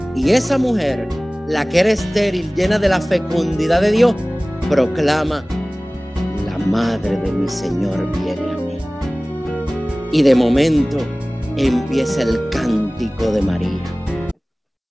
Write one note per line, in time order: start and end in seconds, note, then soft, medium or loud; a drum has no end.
0.00 0.18 F1 medium
0.00 0.20 F2 medium
0.00 0.18 D#3 medium
0.00 0.19 A3 medium
0.00 0.19 C4 medium
0.00 0.22 F4 medium
0.00 kick soft
0.00 closed hi-hat soft
0.00 shaker medium
0.22 0.63 A#1 medium
0.22 1.08 A#2 medium
0.22 0.66 E3 soft
0.22 0.66 G#3 medium
0.22 0.67 C#4 medium
0.22 0.48 E4 medium
0.22 kick medium
0.22 closed hi-hat medium
0.22 shaker medium
0.44 0.89 F#4 medium
0.44 cross-stick medium
0.44 closed hi-hat soft
0.44 shaker soft
0.66 1.07 A#1 medium
0.66 closed hi-hat soft
0.88 1.51 A#3 soft
0.88 1.51 C#4 medium
0.88 1.14 F#4 medium
0.88 1.51 G4 medium
0.88 kick soft
0.88 closed hi-hat soft
0.88 shaker medium
1.10 1.94 D#2 medium
1.10 1.96 D#3 medium
1.10 1.77 G4 medium
1.10 kick medium
1.10 cross-stick medium
1.10 closed hi-hat soft
1.10 shaker medium
1.32 closed hi-hat soft
1.32 shaker soft
1.54 1.82 A#3 soft
1.54 1.83 C#4 medium
1.54 1.83 G4 medium
1.54 closed hi-hat soft
1.76 kick soft
1.76 closed hi-hat soft
1.76 shaker medium
1.96 2.39 G#1 medium
1.96 2.84 G#2 soft
1.96 2.60 F#3 soft
1.96 2.61 B3 medium
1.96 2.61 D#4 medium
1.96 3.71 F#4 medium
1.96 3.71 B4 medium
1.96 3.72 D#5 medium
1.96 5.45 G#5 medium
1.96 kick medium
1.96 cross-stick medium
1.96 crash medium
1.96 shaker medium
2.20 closed hi-hat soft
2.20 shaker soft
2.42 2.83 G#1 medium
2.42 closed hi-hat soft
2.42 shaker medium
2.63 3.26 F#3 medium
2.63 3.27 B3 medium
2.63 3.27 D#4 medium
2.63 kick soft
2.63 cross-stick medium
2.63 closed hi-hat soft
2.63 shaker medium
2.86 3.70 D#2 medium
2.86 3.72 D#3 medium
2.86 3.08 D#4 medium
2.86 kick medium
2.86 closed hi-hat medium
2.86 shaker medium
3.08 3.33 E4 medium
3.08 closed hi-hat soft
3.08 shaker soft
3.30 3.72 F#3 medium
3.30 3.72 B3 medium
3.30 3.73 D#4 medium
3.30 3.53 F#4 medium
3.30 cross-stick medium
3.30 closed hi-hat soft
3.30 shaker soft
3.52 3.77 G#4 loud
3.52 kick soft
3.52 closed hi-hat soft
3.52 shaker medium
3.73 4.15 G#1 medium
3.73 4.59 G#2 medium
3.73 3.92 F#3 medium
3.73 3.92 C4 soft
3.73 3.93 E4 medium
3.73 5.48 F#4 medium
3.73 3.96 F#4 medium
3.73 5.48 C5 medium
3.73 7.22 E5 medium
3.73 kick soft
3.73 closed hi-hat medium
3.73 shaker medium
3.95 4.58 F#3 medium
3.95 4.21 A3 soft
3.95 4.58 C4 medium
3.95 4.58 E4 medium
3.95 cross-stick medium
3.95 closed hi-hat soft
3.95 shaker soft
4.18 4.59 G#1 medium
4.18 4.40 C4 medium
4.18 closed hi-hat soft
4.18 shaker medium
4.39 4.66 E4 medium
4.39 kick medium
4.39 closed hi-hat soft
4.39 shaker medium
4.61 5.46 E2 medium
4.61 5.48 G#2 medium
4.61 5.21 F#3 medium
4.61 5.21 C4 medium
4.61 5.21 E4 medium
4.61 5.29 F#4 medium
4.61 kick medium
4.61 cross-stick medium
4.61 closed hi-hat medium
4.61 shaker medium
4.84 closed hi-hat soft
4.84 shaker soft
5.06 closed hi-hat soft
5.27 kick soft
5.27 closed hi-hat soft
5.27 shaker medium
5.49 5.91 C#2 medium
5.49 6.35 C#3 medium
5.49 6.12 F#3 medium
5.49 6.12 B3 medium
5.49 6.12 E4 medium
5.49 7.24 F#4 medium
5.49 7.23 D#5 medium
5.49 7.24 B5 medium
5.49 kick medium
5.49 cross-stick medium
5.49 closed hi-hat medium
5.49 shaker medium
5.71 closed hi-hat soft
5.71 shaker soft
5.94 6.35 C#2 loud
5.94 closed hi-hat soft
6.15 6.56 F#3 medium
6.15 6.56 B3 medium
6.15 6.56 E4 medium
6.15 kick medium
6.15 cross-stick medium
6.15 closed hi-hat soft
6.15 shaker medium
6.37 7.22 G#1 medium
6.37 7.23 G#2 medium
6.37 kick medium
6.37 closed hi-hat medium
6.37 shaker medium
6.59 7.00 F#3 medium
6.59 7.00 B3 medium
6.59 7.00 E4 medium
6.59 closed hi-hat soft
6.59 shaker soft
6.82 cross-stick medium
6.82 closed hi-hat soft
7.03 7.88 F#3 medium
7.03 7.88 G#3 medium
7.03 7.88 D4 medium
7.03 7.28 G4 medium
7.03 kick soft
7.03 closed hi-hat soft
7.03 shaker medium
7.25 7.66 A#1 medium
7.25 8.11 A#2 medium
7.25 8.99 G#4 medium
7.25 7.49 G#4 medium
7.25 8.99 D5 medium
7.25 10.73 F#5 medium
7.25 8.99 A#5 medium
7.25 kick medium
7.25 closed hi-hat medium
7.25 shaker medium
7.47 7.73 G4 medium
7.47 cross-stick medium
7.47 closed hi-hat soft
7.47 shaker soft
7.69 8.10 A#1 loud
7.69 7.92 F4 medium
7.69 closed hi-hat soft
7.91 8.32 F#3 medium
7.91 8.32 G#3 medium
7.91 8.32 D4 medium
7.91 8.17 D#4 medium
7.91 closed hi-hat soft
7.91 shaker medium
8.13 8.97 F2 medium
8.13 8.36 D4 medium
8.13 kick medium
8.13 cross-stick medium
8.13 closed hi-hat medium
8.13 shaker medium
8.35 8.98 G#3 medium
8.35 8.98 D4 medium
8.35 8.60 D#4 medium
8.35 closed hi-hat soft
8.35 shaker soft
8.57 8.79 C4 medium
8.57 closed hi-hat soft
8.57 shaker soft
8.79 9.04 D4 loud
8.79 kick soft
8.79 closed hi-hat soft
8.79 shaker medium
9.01 9.42 D#2 medium
9.01 9.87 D#3 medium
9.01 9.30 A#3 soft
9.01 9.24 C#4 medium
9.01 9.30 C#4 soft
9.01 9.30 F#4 medium
9.01 11.62 A#4 medium
9.01 10.75 D#5 medium
9.01 11.62 C#6 medium
9.01 kick medium
9.01 cross-stick medium
9.01 closed hi-hat medium
9.01 shaker medium
9.23 9.49 F#4 medium
9.23 closed hi-hat soft
9.23 shaker soft
9.45 9.86 D#2 medium
9.45 9.58 A#3 medium
9.45 9.58 C#4 soft
9.45 9.59 F#4 medium
9.45 9.68 A#4 medium
9.45 closed hi-hat soft
9.67 10.30 A#3 medium
9.67 10.30 C#4 medium
9.67 10.30 F#4 medium
9.67 10.30 G#4 medium
9.67 kick medium
9.67 cross-stick medium
9.67 closed hi-hat soft
9.67 shaker medium
9.89 10.73 A#1 medium
9.89 10.75 A#2 medium
9.89 kick medium
9.89 closed hi-hat medium
9.89 shaker medium
10.11 closed hi-hat soft
10.11 shaker soft
10.32 10.62 A#3 medium
10.32 10.62 C#4 medium
10.32 10.62 F#4 medium
10.32 cross-stick medium
10.32 closed hi-hat soft
10.55 kick soft
10.55 closed hi-hat soft
10.55 shaker medium
10.76 11.18 A#1 medium
10.76 11.63 A#2 medium
10.76 10.90 G#3 medium
10.76 10.90 C#4 medium
10.76 10.90 E4 medium
10.76 12.51 E5 medium
10.76 11.64 G#5 medium
10.76 kick medium
10.76 closed hi-hat medium
10.76 shaker medium
10.98 11.61 G#3 medium
10.98 11.62 C#4 medium
10.98 11.62 E4 medium
10.98 cross-stick medium
10.98 closed hi-hat soft
10.98 shaker soft
11.20 11.61 A#1 medium
11.20 closed hi-hat soft
11.20 shaker medium
11.42 11.69 D#4 medium
11.42 kick medium
11.42 closed hi-hat soft
11.42 shaker medium
11.63 12.49 D#2 loud
11.63 12.51 D#3 medium
11.63 11.93 G3 medium
11.63 11.93 C#4 medium
11.63 11.94 E4 medium
11.63 11.88 G4 medium
11.63 12.51 C#5 medium
11.63 12.51 G5 medium
11.63 14.26 D#6 medium
11.63 kick medium
11.63 cross-stick medium
11.63 closed hi-hat medium
11.63 shaker medium
11.86 12.56 A#4 loud
11.86 closed hi-hat soft
11.86 shaker soft
12.08 12.49 G3 medium
12.08 12.49 C#4 medium
12.08 12.49 E4 medium
12.08 closed hi-hat soft
12.30 kick medium
12.30 closed hi-hat soft
12.30 shaker medium
12.51 12.94 G#1 medium
12.51 13.38 G#2 medium
12.51 13.15 F#3 soft
12.51 13.15 B3 medium
12.51 13.15 D#4 medium
12.51 12.98 D#4 medium
12.51 13.39 B4 medium
12.51 13.39 F#5 medium
12.51 13.39 G#5 medium
12.51 kick medium
12.51 cross-stick medium
12.51 closed hi-hat soft
12.51 shaker medium
12.75 closed hi-hat soft
12.75 shaker soft
12.97 13.38 F#1 medium
12.97 closed hi-hat soft
13.19 13.59 D#3 medium
13.19 13.59 A3 medium
13.19 13.60 C4 medium
13.19 kick medium
13.19 cross-stick medium
13.19 closed hi-hat soft
13.19 shaker medium
13.40 14.25 F1 medium
13.40 14.26 F2 medium
13.40 14.28 C5 medium
13.40 14.28 F5 medium
13.40 14.27 A5 medium
13.40 kick medium
13.40 closed hi-hat medium
13.40 shaker medium
13.62 14.03 D#3 medium
13.62 14.03 A3 medium
13.62 14.04 C4 medium
13.62 closed hi-hat soft
13.62 shaker soft
13.85 cross-stick medium
13.85 closed hi-hat soft
14.06 14.31 E3 medium
14.06 14.31 G#3 medium
14.06 14.31 C#4 medium
14.06 14.31 F4 medium
14.06 kick soft
14.06 closed hi-hat soft
14.06 shaker medium
14.28 14.31 G#5 medium
14.28 14.31 C#6 medium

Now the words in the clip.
Y esa mujer, la que era estéril, llena de la fecundidad de Dios, proclama la madre de mi Señor viene a mí. Y de momento empieza el cántico de María.